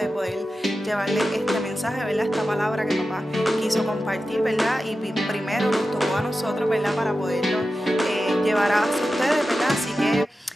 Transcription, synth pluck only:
0.64 0.84 G3 loud
0.64 0.85 B3 medium
0.64 0.85 D4 medium
0.64 0.85 G4 loud
1.07 1.27 G3 medium
1.07 1.27 B3 medium
1.07 1.27 D4 medium
1.07 1.27 G4 medium
1.49 1.69 G3 medium
1.49 1.70 B3 medium
1.49 1.70 D4 medium
1.49 1.70 G4 medium
2.90 3.11 F#3 medium
2.90 3.11 A3 medium
2.90 3.11 D4 medium
2.90 3.11 F#4 loud
3.33 3.53 F#3 medium
3.33 3.53 A3 medium
3.33 3.53 D4 medium
3.33 3.53 F#4 medium
3.75 3.96 F#3 medium
3.75 3.96 A3 medium
3.75 3.96 D4 medium
3.75 3.96 F#4 medium
5.16 5.37 G3 loud
5.16 5.37 B3 medium
5.16 5.37 D4 medium
5.16 5.37 G4 loud
5.59 5.79 G3 medium
5.59 5.80 B3 medium
5.59 5.80 D4 medium
5.59 5.80 G4 medium
6.01 6.22 G3 medium
6.01 6.22 B3 medium
6.01 6.22 D4 medium
6.01 6.22 G4 medium
7.43 7.64 F#3 medium
7.43 7.64 B3 medium
7.43 7.64 D4 medium
7.43 7.64 F#4 loud
7.86 8.06 F#3 medium
7.86 8.06 B3 medium
7.86 8.06 D4 medium
7.86 8.06 F#4 medium
8.28 8.49 F#3 medium
8.28 8.49 B3 medium
8.28 8.49 D4 medium
8.28 8.49 F#4 medium
9.70 9.90 G3 loud
9.70 9.90 B3 medium
9.70 9.90 D4 medium
9.70 9.90 G4 loud
10.13 10.26 G3 medium
10.13 10.26 B3 medium
10.13 10.26 D4 medium
10.13 10.26 G4 medium

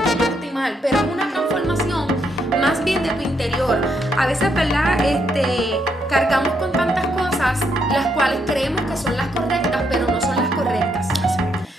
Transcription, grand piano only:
0.05 0.15 A#3 medium
0.05 0.15 C#4 medium
0.05 0.15 D#4 medium
0.20 0.29 A#3 medium
0.20 0.29 C#4 loud
0.20 0.29 D#4 medium
0.92 1.01 G#3 medium
0.92 1.01 C4 medium
0.92 1.02 D#4 loud
1.36 1.50 D#4 medium
1.36 1.50 G#4 medium
1.36 1.50 A#4 medium
1.36 1.50 D#5 medium
1.51 1.92 C#4 medium
1.51 1.92 G#4 medium
1.51 1.92 A#4 soft
1.51 1.91 C#5 medium
1.65 2.34 A#3 soft
1.65 2.34 D#4 soft
1.65 2.35 F4 medium
2.37 2.79 A3 soft
2.37 2.79 A#3 soft
2.37 2.80 C4 soft
2.37 2.51 F4 medium
2.52 2.67 F4 medium
2.52 2.67 C5 medium
2.52 2.67 D5 medium
2.52 2.66 F5 loud
2.67 2.95 E4 medium
2.67 3.08 E5 medium
2.95 3.15 G#3 soft
2.95 3.15 A#3 soft
2.95 3.16 E4 medium
3.68 3.88 G#3 medium
3.68 3.88 C4 medium
3.68 3.82 D#4 medium
3.68 3.83 F4 medium
3.68 3.82 G#4 medium
3.68 3.82 C5 medium
3.68 3.83 F5 medium
3.83 4.24 D#4 medium
3.83 4.24 G#4 medium
3.83 4.24 C5 medium
3.83 4.24 D#5 medium
4.40 4.54 G#3 soft
4.40 4.54 C4 soft
4.40 4.55 D#4 medium
4.84 5.26 G#3 medium
4.84 5.26 A3 medium
4.84 5.27 C#4 soft
4.84 5.27 D#4 medium
4.84 4.99 G#5 medium
5.00 5.14 F#5 medium
5.14 5.28 F5 medium
5.29 5.43 D#5 medium
5.43 5.57 F#4 medium
5.58 5.72 A4 medium
5.72 5.86 C#5 medium
5.86 6.01 B4 medium
6.01 6.15 C#5 medium
6.15 6.30 E5 loud
6.29 6.49 F#3 soft
6.29 6.50 G#3 soft
6.29 6.50 D#4 soft
6.29 6.44 D5 medium
6.45 6.59 D#5 medium
6.59 6.74 C#5 medium
6.74 6.88 E5 medium
6.88 7.29 F#5 medium
7.02 7.44 F#3 soft
7.02 7.44 C#4 soft
7.02 7.45 F4 medium
7.61 8.02 F#3 soft
7.61 8.03 A#3 soft
7.61 8.03 C4 soft
7.61 8.03 F4 medium
7.72 7.81 C6 medium
7.81 7.90 A#5 loud
7.91 8.05 G#5 medium
8.05 8.19 F5 medium
8.19 8.61 A#3 soft
8.19 8.61 D#4 soft
8.19 8.61 F4 medium
8.19 8.34 D#5 medium
8.34 8.43 G#4 medium
8.77 8.90 A#3 soft
8.77 8.90 D#4 soft
8.77 8.91 F4 soft
9.35 9.90 A#3 medium
9.35 9.90 B3 soft
9.35 9.91 F#4 medium
9.50 9.64 F5 medium
9.61 9.63 D5 soft
9.65 9.79 D#5 medium
9.80 9.94 C5 medium
9.93 10.35 A#3 soft
9.93 10.35 B3 soft
9.93 10.35 D#4 soft
9.93 10.35 F4 medium
9.93 10.08 C#5 medium
10.08 10.22 F5 medium
10.23 10.37 G#5 medium
10.36 10.51 B5 loud
10.51 10.93 F3 medium
10.51 10.93 G#3 soft
10.51 10.93 A#3 medium
10.51 10.66 A#5 medium
10.66 10.80 F#5 medium
10.80 10.95 F5 medium
10.94 11.09 G#5 medium
11.10 11.24 A#5 medium
11.24 11.33 F#5 loud

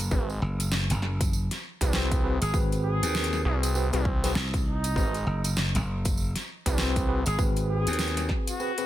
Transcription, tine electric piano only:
0.12 0.29 C4 medium
0.12 0.29 F#4 medium
0.12 0.29 G#4 medium
0.12 0.29 B4 medium
1.81 2.21 C4 medium
1.81 2.21 F#4 medium
1.81 2.21 G#4 medium
1.81 2.21 B4 loud
2.24 2.34 C4 medium
2.24 2.34 F#4 medium
2.24 2.34 G#4 medium
2.24 2.34 B4 medium
2.54 3.72 C4 medium
2.54 3.72 F#4 medium
2.54 3.72 G#4 medium
2.54 3.72 B4 loud
3.75 3.86 C4 medium
3.75 3.86 F#4 medium
3.75 3.86 G#4 medium
3.75 3.86 B4 medium
3.93 4.00 C4 medium
3.93 4.00 F#4 medium
3.93 4.00 G#4 medium
3.93 4.00 B4 medium
4.24 4.31 C4 loud
4.24 4.31 F#4 medium
4.24 4.31 G#4 medium
4.24 4.31 B4 loud
4.97 5.14 C4 medium
4.97 5.14 F#4 medium
4.97 5.14 G#4 medium
4.97 5.14 B4 medium
6.66 7.05 C4 medium
6.66 7.06 F#4 medium
6.66 7.06 G#4 medium
6.66 7.06 B4 loud
7.08 7.19 C4 medium
7.08 7.19 F#4 medium
7.08 7.19 G#4 medium
7.08 7.19 B4 loud
7.39 8.57 C4 medium
7.39 8.57 F#4 medium
7.39 8.57 G#4 medium
7.39 8.57 B4 loud
8.60 8.71 C4 medium
8.60 8.71 F#4 medium
8.60 8.71 G#4 medium
8.60 8.71 B4 medium
8.78 8.85 C4 medium
8.78 8.85 F#4 medium
8.78 8.85 G#4 medium
8.78 8.85 B4 medium

